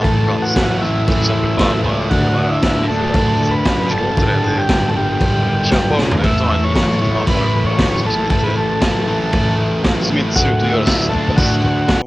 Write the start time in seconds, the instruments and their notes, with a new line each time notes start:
Already playing: transistor combo organ A4
0.04 picked electric bass A1, distorted electric guitar A2 E3 A3, kick, crash
0.29 picked electric bass A1
0.42 transistor combo organ F#4
0.55 picked electric bass A1, distorted electric guitar A2 E3 A3, kick, snare, crash
0.81 picked electric bass A1, distorted electric guitar A2 E3 A3, transistor combo organ E4
1.07 picked electric bass A1, distorted electric guitar A2 E3 A3, kick, crash
1.33 picked electric bass A1
1.59 picked electric bass A1, distorted electric guitar A2 E3 A3, kick, snare, crash
1.84 picked electric bass C#2, distorted electric guitar A2 E3 A3
2.10 picked electric bass D2, distorted electric guitar D3 A3 D4, transistor combo organ F#4, kick, crash
2.37 picked electric bass D2
2.49 transistor combo organ E4
2.63 picked electric bass D2, distorted electric guitar D3 A3 D4, kick, snare, crash
2.88 picked electric bass D2, distorted electric guitar D3 A3 D4, transistor combo organ A4
3.14 picked electric bass D2, distorted electric guitar D3 A3 D4, kick, crash
3.40 picked electric bass D2
3.51 transistor combo organ B4
3.65 picked electric bass F#2, distorted electric guitar D3 A3 D4, kick, snare, crash
3.91 picked electric bass G1, distorted electric guitar G2 D3 G3, transistor combo organ A4
4.17 picked electric bass G1, distorted electric guitar G2 D3 G3, kick, crash
4.43 picked electric bass G1
4.58 transistor combo organ G4
4.67 picked electric bass G1, distorted electric guitar G2 D3 G3, kick, snare, crash
4.88 transistor combo organ A4
4.94 picked electric bass G1, distorted electric guitar G2 D3 G3, transistor combo organ G4
5.19 picked electric bass G1, distorted electric guitar G2 D3 G3, kick, crash
5.47 picked electric bass G1
5.70 picked electric bass G1, distorted electric guitar G2 D3 G3, kick, snare, crash
5.96 picked electric bass B1, distorted electric guitar G2 D3 G3, snare
6.11 floor tom
6.22 picked electric bass A1, distorted electric guitar A2 E3 A3, transistor combo organ E5, kick, crash
6.51 picked electric bass A1
6.64 transistor combo organ C#5
6.75 picked electric bass A1, distorted electric guitar A2 E3 A3, kick, snare, crash
7.00 picked electric bass A1, distorted electric guitar A2 E3 A3, transistor combo organ C#5
7.27 picked electric bass A1, distorted electric guitar A2 E3 A3, transistor combo organ B4, kick, crash
7.54 picked electric bass A1
7.67 transistor combo organ C#5
7.78 picked electric bass D2, distorted electric guitar A2 E3 A3, kick, snare, crash
8.04 picked electric bass A1, distorted electric guitar A2 E3 A3, transistor combo organ A4
8.30 picked electric bass A1, distorted electric guitar A2 E3 A3, transistor combo organ A4, kick, crash
8.44 transistor combo organ B4
8.55 picked electric bass A1, transistor combo organ A4
8.81 picked electric bass A1, distorted electric guitar A2 E3 A3, kick, snare, crash
9.07 picked electric bass A1, distorted electric guitar A2 E3 A3
9.32 picked electric bass A1, distorted electric guitar A2 E3 A3, kick, crash
9.58 picked electric bass A1
9.83 picked electric bass A1, distorted electric guitar A2 E3 A3, kick, snare, crash
10.09 picked electric bass A1, distorted electric guitar A2 E3 A3
10.35 picked electric bass D2, distorted electric guitar D3 A3 D4, transistor combo organ F#4, kick, crash
10.61 picked electric bass D2
10.69 transistor combo organ E4 F#4
10.86 picked electric bass D2, distorted electric guitar D3 A3 D4, kick, snare, crash
11.09 picked electric bass D2, distorted electric guitar D3 A3 D4, transistor combo organ A4
11.36 picked electric bass D2, distorted electric guitar D3 A3 D4, transistor combo organ F#4, kick, crash
11.63 picked electric bass D2
11.88 picked electric bass F#2, distorted electric guitar D3 A3 D4, kick, snare, crash